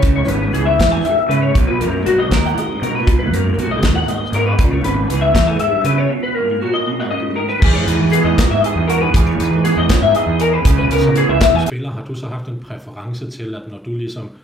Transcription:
Already playing: clean electric guitar E3
0.02 fingered electric bass C#2, clean electric guitar C#3, kick, closed hi-hat
0.16 clean electric guitar C#5
0.27 fingered electric bass G#1, clean electric guitar B3 B4, closed hi-hat
0.53 fingered electric bass C#2, clean electric guitar E3 G#4, closed hi-hat
0.65 clean electric guitar E5
0.79 fingered electric bass E2, clean electric guitar E3, kick, snare, closed hi-hat
0.91 clean electric guitar G#5
1.05 clean electric guitar D#3 E5, closed hi-hat
1.29 fingered electric bass C#3, clean electric guitar C#3 B4, closed hi-hat
1.42 clean electric guitar C#5
1.55 fingered electric bass B1, clean electric guitar B2, kick, closed hi-hat
1.67 clean electric guitar B4
1.80 fingered electric bass F#2, clean electric guitar A#3 A#4, closed hi-hat
2.06 fingered electric bass B1, clean electric guitar F#3 F#4, closed hi-hat
2.18 clean electric guitar D#5
2.31 fingered electric bass D#2, clean electric guitar A#4, kick, snare, closed hi-hat
2.46 clean electric guitar F#5
2.56 clean electric guitar F#2 D#5, closed hi-hat
2.82 fingered electric bass B2, clean electric guitar D#4 A#4, closed hi-hat
2.95 clean electric guitar B4
3.07 fingered electric bass B1, clean electric guitar B2, kick, closed hi-hat
3.19 clean electric guitar B4
3.32 fingered electric bass F#2, clean electric guitar A#3 A#4, closed hi-hat
3.57 fingered electric bass B1, clean electric guitar F#3 F#4, closed hi-hat
3.71 clean electric guitar D#5
3.83 fingered electric bass D#2, clean electric guitar G#2, kick, snare, closed hi-hat
3.95 clean electric guitar F#5
4.08 clean electric guitar A#2 D#5, closed hi-hat
4.32 fingered electric bass G#2, clean electric guitar B2 A#4, closed hi-hat
4.46 clean electric guitar B4
4.58 fingered electric bass C#2, clean electric guitar C#3, kick, closed hi-hat
4.71 clean electric guitar C#5
4.84 fingered electric bass G#1, clean electric guitar B3 B4, closed hi-hat
5.08 fingered electric bass C#2, clean electric guitar E3 G#4, closed hi-hat
5.21 clean electric guitar E5
5.35 fingered electric bass E2, kick, snare, closed hi-hat
5.47 clean electric guitar G#5
5.59 clean electric guitar D#3 E5, closed hi-hat
5.84 fingered electric bass C#3, clean electric guitar C#3 B4, closed hi-hat
5.98 clean electric guitar C#5
6.10 clean electric guitar B2
6.23 clean electric guitar B4
6.34 clean electric guitar A#3 A#4
6.60 clean electric guitar F#3 F#4
6.74 clean electric guitar D#5
6.87 clean electric guitar B2
7.00 clean electric guitar F#5
7.11 clean electric guitar C#3 D#5
7.36 clean electric guitar D#3 A#4
7.49 clean electric guitar B4
7.62 fingered electric bass E2, clean electric guitar E3 G#4, kick, crash
7.73 clean electric guitar C#5
7.86 fingered electric bass E2, clean electric guitar B4, closed hi-hat
7.90 clean electric guitar D#4
7.99 fingered electric bass E3
8.12 clean electric guitar B3 G#4, closed hi-hat
8.24 fingered electric bass E2, clean electric guitar D#5
8.38 clean electric guitar D#4, kick, snare, closed hi-hat
8.50 fingered electric bass G#2, clean electric guitar E5
8.61 clean electric guitar D#5, closed hi-hat
8.66 clean electric guitar G#4
8.76 fingered electric bass E2
8.88 clean electric guitar F#4 A#4, closed hi-hat
9.01 clean electric guitar G#4 B4
9.14 fingered electric bass E2, clean electric guitar E3 G#4, kick, closed hi-hat
9.26 clean electric guitar C#5
9.39 fingered electric bass E2, clean electric guitar D#4 B4, closed hi-hat
9.51 fingered electric bass E3
9.64 clean electric guitar B3 G#4, closed hi-hat
9.76 fingered electric bass E2, clean electric guitar D#5
9.89 clean electric guitar C#4, kick, snare, closed hi-hat
10.02 fingered electric bass G#2, clean electric guitar D#4 E5
10.15 clean electric guitar G#4 D#5, closed hi-hat
10.26 fingered electric bass E2
10.40 clean electric guitar G#4 A#4, closed hi-hat
10.53 clean electric guitar B4
10.65 fingered electric bass C#2, clean electric guitar C#3 G#4, kick, closed hi-hat
10.78 clean electric guitar B4
10.89 fingered electric bass C#2, clean electric guitar B3 A#4, closed hi-hat
11.02 fingered electric bass C#3
11.16 clean electric guitar E3 G#4, closed hi-hat
11.29 fingered electric bass C#2, clean electric guitar E5
11.41 clean electric guitar B3, kick, snare, closed hi-hat
11.53 fingered electric bass E2, clean electric guitar G#5
11.66 closed hi-hat

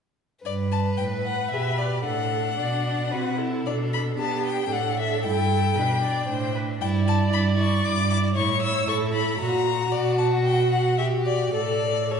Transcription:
0.45 cello G2, violin B4 D5
0.72 violin A5
0.97 cello A2, viola B4, violin G5
1.25 violin F#5
1.50 cello B2, violin G4 E5
1.78 violin D5
2.05 cello A2, violin D4 F#5, viola A4
2.58 cello B2, viola D5
3.11 cello C3, violin F#4, viola B4
3.38 violin E4, viola A4
3.66 cello B2, violin D4 D5
3.93 violin B5
4.18 cello B3, violin D4 A5, viola G4
4.45 violin G5
4.70 cello A2, viola A4, violin F#5
4.99 violin E5
5.24 cello G2, violin E4 G5
5.76 cello B2, violin D4, viola B4
6.02 viola D5
6.28 cello A2, violin D4, viola C5
6.55 viola B4
6.80 cello G2, violin E4 G5, viola D5
7.08 violin E4 A5
7.32 cello G2, violin E4 B5
7.58 violin E4 C#6
7.83 cello G2, violin E4 D6
8.10 violin E4 D6
8.35 cello A2, violin E4 C#6, viola C#5
8.61 violin E4 E6
8.88 cello A2, violin E4 C#6, viola A4
9.13 violin E4 B5
9.39 cello A#2, violin F#4 A#5, viola F#4
9.66 violin F#4
9.92 cello B2, violin F#4 D5
10.18 violin A5
10.45 violin G5
10.72 violin F#5
10.98 viola F#4, violin G4 E5
11.26 violin D5
11.53 cello A2, viola A4, violin A4 D5
12.11 viola A4, violin A4 C#5

